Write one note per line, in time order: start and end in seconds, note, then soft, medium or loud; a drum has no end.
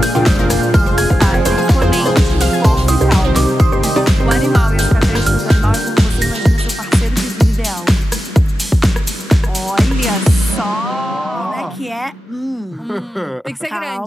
0.00 0.70 D3 medium
0.00 2.61 F3 medium
0.00 0.72 G#3 medium
0.00 0.70 A#3 medium
0.00 2.61 F4 medium
0.00 0.09 G#4 medium
0.00 0.70 G6 loud
0.00 open hi-hat loud
0.00 tambourine medium
0.00 shaker medium
0.15 0.21 A#2 loud
0.15 0.21 D4 medium
0.15 0.19 F4 medium
0.15 0.21 F4 medium
0.15 0.21 G#4 medium
0.15 0.21 A#4 medium
0.15 0.21 G5 loud
0.15 shaker soft
0.26 0.58 F1 loud
0.26 0.33 D4 medium
0.26 kick loud
0.26 snare loud
0.26 tambourine medium
0.26 shaker soft
0.39 0.71 A#2 medium
0.39 0.43 A#3 loud
0.39 0.71 D4 medium
0.39 0.71 F4 medium
0.39 0.71 G#4 medium
0.39 0.71 A#4 medium
0.39 0.71 F5 loud
0.39 shaker soft
0.50 cross-stick medium
0.50 open hi-hat loud
0.50 tambourine medium
0.50 shaker medium
0.63 shaker soft
0.74 1.05 F1 loud
0.74 4.51 C3 medium
0.74 0.84 F3 loud
0.74 2.63 G#3 medium
0.74 0.84 F4 medium
0.74 0.84 G#4 medium
0.74 2.63 G#4 medium
0.74 0.84 C5 loud
0.74 0.79 C5 loud
0.74 0.99 F6 loud
0.74 kick loud
0.74 tambourine medium
0.74 shaker soft
0.86 0.91 C5 medium
0.86 shaker soft
0.98 1.05 G#4 medium
0.98 1.65 G#6 loud
0.98 open hi-hat loud
0.98 tambourine medium
0.98 shaker medium
1.10 1.41 F1 medium
1.10 1.43 F3 medium
1.10 1.14 F4 medium
1.10 1.43 F4 medium
1.10 1.43 G#4 medium
1.10 1.43 C5 medium
1.10 kick medium
1.10 shaker soft
1.21 1.26 C4 loud
1.21 kick loud
1.21 snare loud
1.21 tambourine medium
1.21 shaker soft
1.34 cross-stick medium
1.34 shaker soft
1.45 1.55 F1 medium
1.45 1.79 F3 medium
1.45 1.79 F4 medium
1.45 1.79 G#4 medium
1.45 1.52 C5 medium
1.45 1.79 C5 loud
1.45 open hi-hat loud
1.45 tambourine medium
1.45 shaker medium
1.58 1.62 G#4 medium
1.58 shaker soft
1.69 1.76 F4 medium
1.69 kick loud
1.69 snare medium
1.69 tambourine medium
1.69 shaker soft
1.82 1.90 F2 medium
1.82 1.87 F3 medium
1.82 1.86 C4 loud
1.82 1.87 F4 medium
1.82 1.87 G#4 medium
1.82 1.87 C5 loud
1.82 cross-stick medium
1.82 shaker soft
1.93 1.98 C5 medium
1.93 open hi-hat loud
1.93 tambourine medium
1.93 shaker medium
2.05 2.15 F3 medium
2.05 2.15 F4 medium
2.05 2.10 G#4 medium
2.05 2.15 G#4 medium
2.05 2.15 C5 medium
2.05 shaker soft
2.17 2.48 C2 medium
2.17 2.62 F3 medium
2.17 2.24 F4 loud
2.17 2.62 F4 medium
2.17 2.62 C5 loud
2.17 kick loud
2.17 snare loud
2.17 open hi-hat medium
2.17 shaker soft
2.29 snare soft
2.29 shaker soft
2.41 2.48 F5 loud
2.41 snare loud
2.41 open hi-hat loud
2.41 tambourine medium
2.41 shaker medium
2.53 2.57 G#5 medium
2.53 shaker soft
2.64 2.96 C2 loud
2.64 2.75 C3 loud
2.64 4.53 D#3 medium
2.64 6.42 G3 medium
2.64 2.69 C4 loud
2.64 2.75 D#4 medium
2.64 4.53 D#4 medium
2.64 2.75 G4 loud
2.64 6.42 G4 medium
2.64 2.75 C5 loud
2.64 2.89 C6 medium
2.64 kick loud
2.64 tambourine loud
2.64 shaker soft
2.77 snare medium
2.77 shaker soft
2.88 2.95 C5 medium
2.88 3.37 D#6 medium
2.88 open hi-hat loud
2.88 tambourine medium
2.88 shaker medium
3.01 3.31 C2 medium
3.01 3.33 C3 medium
3.01 3.33 D#4 medium
3.01 3.33 G4 medium
3.01 3.05 G4 medium
3.01 3.33 C5 medium
3.01 shaker soft
3.12 3.19 D#4 medium
3.12 kick loud
3.12 snare loud
3.12 tambourine medium
3.12 shaker soft
3.25 3.29 C4 loud
3.25 shaker soft
3.36 3.45 C2 medium
3.36 3.69 C3 medium
3.36 3.69 D#4 medium
3.36 3.69 G4 medium
3.36 3.69 C5 loud
3.36 3.61 D6 medium
3.36 snare medium
3.36 open hi-hat loud
3.36 tambourine medium
3.36 shaker medium
3.48 shaker soft
3.60 3.64 C5 loud
3.60 4.33 D#6 medium
3.60 kick loud
3.60 tambourine medium
3.60 shaker soft
3.72 3.81 G1 medium
3.72 3.78 C3 medium
3.72 3.78 D#4 medium
3.72 3.78 G4 medium
3.72 3.78 C5 loud
3.72 3.76 C5 medium
3.72 shaker soft
3.83 3.90 G4 medium
3.83 open hi-hat loud
3.83 tambourine medium
3.83 shaker medium
3.96 4.02 C3 loud
3.96 4.02 D#4 medium
3.96 4.00 D#4 medium
3.96 4.02 G4 medium
3.96 4.02 D5 loud
3.96 shaker soft
4.07 4.39 G1 medium
4.07 4.12 C4 loud
4.07 kick loud
4.07 snare loud
4.07 tambourine loud
4.07 shaker soft
4.20 4.52 C3 loud
4.20 4.52 D#4 medium
4.20 4.52 G4 medium
4.20 4.52 C5 loud
4.20 shaker soft
4.31 4.38 C5 medium
4.31 4.56 G6 loud
4.31 cross-stick medium
4.31 open hi-hat loud
4.31 tambourine medium
4.31 shaker medium
4.44 4.48 G4 medium
4.44 shaker soft
4.55 4.86 G1 loud
4.55 6.44 D3 medium
4.55 6.44 A#3 medium
4.55 6.44 F4 medium
4.55 4.77 F6 loud
4.55 kick loud
4.55 tambourine loud
4.55 shaker soft
4.68 shaker soft
4.79 5.28 G6 loud
4.79 snare loud
4.79 open hi-hat loud
4.79 tambourine medium
4.79 shaker medium
4.91 5.22 G1 medium
4.91 kick medium
4.91 shaker soft
5.02 kick loud
5.02 snare loud
5.02 tambourine medium
5.02 shaker soft
5.15 cross-stick medium
5.15 snare loud
5.15 tambourine medium
5.15 shaker soft
5.26 5.36 G1 loud
5.26 5.51 F6 loud
5.26 open hi-hat loud
5.26 shaker medium
5.39 tambourine medium
5.39 shaker soft
5.50 6.18 G6 loud
5.50 kick loud
5.50 snare medium
5.50 snare loud
5.50 tambourine medium
5.50 shaker soft
5.63 5.71 G2 medium
5.63 shaker soft
5.74 open hi-hat loud
5.74 tambourine medium
5.74 shaker medium
5.87 shaker soft
5.98 6.29 D1 loud
5.98 kick loud
5.98 snare loud
5.98 open hi-hat medium
5.98 shaker soft
6.10 snare soft
6.10 shaker soft
6.21 6.44 A#6 loud
6.21 open hi-hat loud
6.21 tambourine medium
6.21 shaker medium
6.34 snare medium
6.34 shaker soft
6.45 kick loud
6.45 tambourine medium
6.45 shaker soft
6.58 snare medium
6.58 shaker soft
6.69 open hi-hat loud
6.69 tambourine medium
6.69 shaker medium
6.82 shaker soft
6.93 kick loud
6.93 snare loud
6.93 tambourine loud
6.93 shaker soft
7.06 shaker soft
7.17 snare medium
7.17 open hi-hat loud
7.17 tambourine medium
7.17 shaker medium
7.30 shaker soft
7.40 kick loud
7.40 tambourine medium
7.40 shaker soft
7.53 shaker soft
7.65 open hi-hat loud
7.65 tambourine medium
7.65 shaker medium
7.77 shaker soft
7.88 kick loud
7.88 snare loud
7.88 tambourine medium
7.88 shaker soft
8.01 shaker soft
8.12 cross-stick medium
8.12 open hi-hat loud
8.12 tambourine medium
8.12 shaker medium
8.25 shaker soft
8.36 kick loud
8.36 shaker soft
8.49 shaker soft
8.60 open hi-hat loud
8.60 shaker medium
8.72 kick medium
8.72 shaker soft
8.83 kick loud
8.83 snare loud
8.83 shaker soft
8.96 cross-stick medium
8.96 shaker soft
9.07 open hi-hat loud
9.07 shaker medium
9.20 shaker soft
9.31 kick loud
9.31 snare medium
9.31 shaker soft
9.44 cross-stick medium
9.44 shaker soft
9.55 open hi-hat loud
9.55 shaker medium
9.68 shaker soft
9.79 kick loud
9.79 snare loud
9.79 shaker soft
9.91 cross-stick medium
9.91 shaker soft
10.03 open hi-hat loud
10.03 shaker medium
10.15 shaker soft
10.26 kick loud
10.26 crash medium